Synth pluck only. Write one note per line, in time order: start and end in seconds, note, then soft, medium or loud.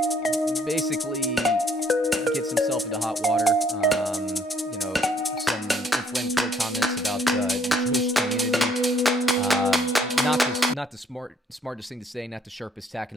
0.25 0.44 D#5 medium
1.45 1.73 F5 medium
1.90 2.11 B4 medium
2.27 2.46 A#4 medium
2.57 2.78 C#5 medium
3.24 3.40 F5 medium
3.46 3.67 F5 medium
3.83 4.03 D#5 medium
5.03 5.31 F#5 medium